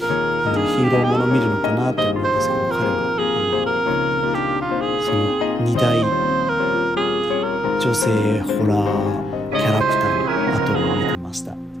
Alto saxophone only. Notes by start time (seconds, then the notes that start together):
Already playing: A#4
0.56 G#4
0.84 G4
1.04 A#4
1.98 D#5
2.24 C5
2.71 A#4
3.19 G#4
3.66 A#4
4.35 G4
4.61 F4
4.81 G#4
5.77 D#5
6.03 C5
6.49 A#4
6.97 G#4
7.43 A#4
9.54 D#5
9.81 C5
10.28 A#4
10.76 G#4